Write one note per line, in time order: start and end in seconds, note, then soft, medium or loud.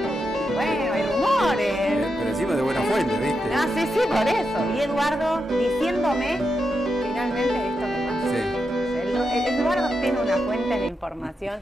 0.03 0.20 D2 medium
0.03 0.20 A2 medium
0.03 0.18 F#3 medium
0.03 0.19 A3 medium
0.03 0.19 D4 medium
0.03 0.20 E4 medium
0.03 0.36 A4 medium
0.03 0.48 A4 medium
0.19 0.31 F#3 medium
0.19 0.32 A3 medium
0.19 0.33 D4 medium
0.19 0.33 E4 medium
0.32 0.47 F#3 medium
0.32 0.47 A3 soft
0.32 0.48 D4 soft
0.32 0.48 E4 medium
0.32 0.49 C#5 medium
0.48 0.65 D2 medium
0.48 0.65 A2 medium
0.48 0.63 F#3 medium
0.48 0.64 A3 medium
0.48 0.65 D4 medium
0.48 0.65 E4 medium
0.48 0.67 B4 medium
0.48 0.69 B4 medium
0.64 0.77 F#3 medium
0.64 0.78 A3 medium
0.64 0.79 D4 medium
0.64 0.79 E4 medium
0.64 0.81 A4 medium
0.78 0.92 F#3 medium
0.78 0.92 A3 medium
0.78 0.93 D4 medium
0.78 0.93 E4 medium
0.78 0.97 C#5 medium
0.78 0.92 C#5 medium
0.93 1.11 D2 medium
0.93 1.11 A2 medium
0.93 1.09 F#3 medium
0.93 1.10 A3 medium
0.93 1.10 D4 medium
0.93 1.11 E4 medium
0.93 1.12 D5 medium
1.10 1.22 F#3 soft
1.10 1.23 A3 soft
1.10 1.23 D4 medium
1.10 1.24 E4 medium
1.10 1.40 C#5 loud
1.10 1.24 C#5 medium
1.22 1.39 F#3 medium
1.22 1.38 A3 medium
1.22 1.39 D4 medium
1.22 1.39 E4 medium
1.22 1.32 D5 medium
1.31 1.43 C#5 medium
1.38 1.56 D2 medium
1.38 1.57 A2 medium
1.38 1.56 F#3 medium
1.38 1.56 A3 medium
1.38 1.57 D4 medium
1.38 1.57 E4 medium
1.38 1.72 B4 medium
1.38 1.73 B4 medium
1.57 1.70 F#3 soft
1.57 1.70 A3 medium
1.57 1.71 D4 medium
1.57 1.71 E4 soft
1.71 1.85 F#3 soft
1.71 1.85 A3 soft
1.71 1.85 D4 medium
1.71 1.86 E4 medium
1.71 1.84 D5 medium
1.71 1.86 D5 medium
1.85 2.01 G3 medium
1.85 2.01 A3 medium
1.85 2.02 B3 medium
1.85 2.04 D4 medium
1.85 2.03 D4 medium
1.85 2.05 D4 medium
2.02 2.15 G3 soft
2.02 2.15 A3 medium
2.02 2.16 B3 medium
2.02 2.16 D4 medium
2.02 2.33 E4 medium
2.02 2.32 E4 medium
2.16 2.29 G3 soft
2.16 2.29 A3 medium
2.16 2.30 B3 medium
2.16 2.30 D4 medium
2.30 2.45 G3 medium
2.30 2.46 A3 medium
2.30 2.46 B3 medium
2.30 2.61 D4 medium
2.30 2.62 D4 medium
2.30 2.47 D4 medium
2.46 2.59 G3 medium
2.46 2.60 A3 medium
2.46 2.60 B3 medium
2.46 2.61 D4 medium
2.60 2.74 G3 medium
2.60 2.74 A3 medium
2.60 2.74 B3 medium
2.60 2.75 D4 medium
2.60 2.76 G4 medium
2.60 2.79 G4 medium
2.75 2.91 G3 medium
2.75 2.91 A3 medium
2.75 2.92 B3 medium
2.75 2.92 D4 medium
2.75 3.07 A4 medium
2.92 3.05 G3 soft
2.92 3.06 A3 medium
2.92 3.07 B3 medium
2.92 3.07 D4 medium
3.07 3.19 G3 medium
3.07 3.20 A3 medium
3.07 3.20 B3 medium
3.07 3.20 D4 medium
3.07 3.20 A4 medium
3.21 3.35 G3 medium
3.21 3.36 A3 medium
3.21 3.37 B3 medium
3.21 3.37 D4 medium
3.21 3.40 A4 medium
3.21 3.36 A4 medium
3.37 3.49 G3 soft
3.37 3.51 A3 soft
3.37 3.51 B3 medium
3.37 3.51 D4 medium
3.37 3.53 G4 medium
3.37 3.55 G4 medium
3.51 3.65 G3 soft
3.51 3.65 A3 soft
3.51 3.66 B3 medium
3.51 3.66 D4 soft
3.51 3.64 A4 medium
3.51 3.67 A4 medium
3.65 3.83 A2 medium
3.65 3.81 E3 medium
3.65 3.82 A3 medium
3.65 3.82 C#4 medium
3.65 3.83 E4 medium
3.65 5.15 A4 medium
3.65 5.17 A4 medium
3.82 3.96 E3 medium
3.82 3.97 A3 medium
3.82 3.97 C#4 medium
3.82 3.97 E4 medium
3.97 4.11 E3 medium
3.97 4.11 A3 soft
3.97 4.11 C#4 soft
3.97 4.12 E4 soft
4.12 4.29 A2 medium
4.12 4.27 E3 medium
4.12 4.28 A3 medium
4.12 4.28 C#4 medium
4.12 4.29 E4 medium
4.28 4.41 E3 medium
4.28 4.42 A3 medium
4.28 4.43 C#4 medium
4.28 4.44 E4 medium
4.43 4.57 E3 medium
4.43 4.57 A3 medium
4.43 4.58 C#4 medium
4.43 4.58 E4 medium
4.58 4.75 A2 medium
4.58 4.73 E3 medium
4.58 4.73 A3 medium
4.58 4.74 C#4 medium
4.58 4.75 E4 loud
4.74 4.88 E3 medium
4.74 4.89 A3 medium
4.74 4.89 C#4 medium
4.74 4.90 E4 medium
4.89 5.03 E3 medium
4.89 5.03 A3 medium
4.89 5.03 C#4 medium
4.89 5.04 E4 medium
5.03 5.21 A2 medium
5.03 5.19 E3 medium
5.03 5.20 A3 medium
5.03 5.21 C#4 medium
5.03 5.21 E4 medium
5.21 5.33 E3 soft
5.21 5.34 A3 medium
5.21 5.34 C#4 medium
5.21 5.35 E4 medium
5.34 5.48 E3 soft
5.34 5.49 A3 medium
5.34 5.50 C#4 medium
5.34 5.50 E4 medium
5.49 5.64 G3 medium
5.49 5.65 B3 medium
5.49 5.65 D4 medium
5.49 5.66 G4 medium
5.49 5.82 B4 medium
5.65 5.79 G3 medium
5.65 5.80 B3 medium
5.65 5.80 D4 medium
5.65 5.81 G4 medium
5.80 5.93 G3 soft
5.80 5.93 B3 medium
5.80 5.93 D4 medium
5.80 5.94 G4 soft
5.80 5.97 C#5 medium
5.94 6.09 G3 medium
5.94 6.10 B3 medium
5.94 6.10 D4 medium
5.94 6.11 G4 medium
5.94 6.13 D5 medium
6.10 6.23 G3 soft
6.10 6.24 B3 medium
6.10 6.24 D4 medium
6.10 6.25 G4 medium
6.10 6.40 E5 medium
6.24 6.38 G3 soft
6.24 6.38 B3 soft
6.24 6.39 D4 medium
6.24 6.39 G4 medium
6.39 6.55 G3 medium
6.39 6.56 B3 medium
6.39 6.56 D4 medium
6.39 6.57 G4 medium
6.39 6.60 D5 medium
6.56 6.70 G3 soft
6.56 6.70 B3 medium
6.56 6.71 D4 medium
6.56 6.71 G4 medium
6.56 6.87 C#5 medium
6.71 6.83 G3 medium
6.71 6.84 B3 medium
6.71 6.84 D4 medium
6.71 6.85 G4 medium
6.84 7.01 G3 medium
6.84 7.02 B3 medium
6.84 7.02 D4 medium
6.84 7.03 G4 medium
6.84 7.03 B4 medium
7.02 7.15 G3 soft
7.02 7.16 B3 medium
7.02 7.16 D4 medium
7.02 7.17 G4 medium
7.02 7.31 A4 medium
7.16 7.29 G3 soft
7.16 7.30 B3 medium
7.16 7.30 D4 soft
7.16 7.30 G4 medium
7.30 7.46 E3 medium
7.30 7.47 G3 medium
7.30 7.48 B3 medium
7.30 7.48 G4 medium
7.30 7.51 B4 loud
7.48 7.61 E3 medium
7.48 7.61 G3 medium
7.48 7.62 B3 medium
7.48 7.62 G4 medium
7.48 7.77 A4 medium
7.62 7.75 E3 soft
7.62 7.75 G3 medium
7.62 7.76 B3 medium
7.62 7.76 G4 medium
7.76 7.91 E3 medium
7.76 7.92 G3 medium
7.76 7.92 B3 medium
7.76 7.93 G4 medium
7.76 8.11 G4 medium
7.93 8.06 E3 medium
7.93 8.07 G3 medium
7.93 8.07 B3 medium
7.93 8.08 G4 medium
8.07 8.20 E3 medium
8.07 8.21 G3 medium
8.07 8.21 B3 medium
8.07 8.21 G4 medium
8.07 8.27 A4 medium
8.21 8.37 E3 medium
8.21 8.38 G3 medium
8.21 8.38 B3 medium
8.21 8.39 G4 medium
8.21 8.56 G4 medium
8.38 8.51 E3 medium
8.38 8.52 G3 medium
8.38 8.53 B3 medium
8.38 8.53 G4 medium
8.52 8.67 E3 medium
8.52 8.67 G3 medium
8.52 8.68 B3 medium
8.52 8.68 G4 medium
8.52 8.68 B4 medium
8.68 8.84 E3 medium
8.68 8.84 G3 medium
8.68 8.85 B3 medium
8.68 8.85 G4 medium
8.68 9.16 B4 medium
8.85 8.98 E3 soft
8.85 8.98 G3 medium
8.85 8.99 B3 medium
8.85 9.00 G4 medium
8.99 9.12 E3 medium
8.99 9.13 G3 medium
8.99 9.12 B3 medium
8.99 9.14 G4 medium
9.13 9.29 B3 medium
9.13 9.29 D4 medium
9.13 9.30 F#4 medium
9.13 9.30 B4 medium
9.13 9.47 F#5 loud
9.30 9.42 B3 medium
9.30 9.43 D4 medium
9.30 9.43 F#4 medium
9.30 9.44 B4 soft
9.43 9.56 B3 soft
9.43 9.56 D4 medium
9.43 9.57 F#4 medium
9.43 9.57 B4 medium
9.43 9.61 E5 medium
9.57 9.73 B3 medium
9.57 9.73 D4 medium
9.57 9.74 F#4 medium
9.57 9.75 B4 medium
9.57 9.78 D5 medium
9.74 9.87 B3 medium
9.74 9.88 D4 medium
9.74 9.88 F#4 medium
9.74 9.89 B4 medium
9.74 9.92 F#5 medium
9.88 10.01 B3 medium
9.88 10.01 D4 medium
9.88 10.02 F#4 medium
9.88 10.02 B4 medium
9.88 10.05 E5 medium
10.02 10.18 B3 medium
10.02 10.18 D4 medium
10.02 10.19 F#4 medium
10.02 10.20 B4 medium
10.02 10.15 D5 medium
10.15 10.32 B3 medium
10.15 10.24 D5 medium
10.20 10.33 D4 medium
10.20 10.33 F#4 medium
10.20 10.34 B4 medium
10.25 10.38 D5 loud
10.33 10.47 B3 medium
10.33 10.47 D4 medium
10.33 10.48 F#4 medium
10.33 10.48 B4 medium
10.33 10.50 C#5 medium
10.48 10.63 B3 medium
10.48 10.65 D4 medium
10.48 10.65 F#4 medium
10.48 10.66 B4 medium
10.48 10.89 B4 medium
10.64 10.78 B3 medium
10.64 10.78 D4 medium
10.64 10.79 F#4 medium
10.64 10.80 B4 soft
10.79 10.89 B3 soft
10.79 10.89 D4 medium
10.79 10.89 F#4 medium
10.79 10.89 B4 medium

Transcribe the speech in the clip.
De, Sí, bueno, pero- hay rumores. Pero, pero encima de buena fuente, ¿viste? No, sí, sí, por eso. Y Eduardo diciéndome finalmente esto que pasó. Sí. O sea, el- el- Eduardo tiene unas fuentes de información.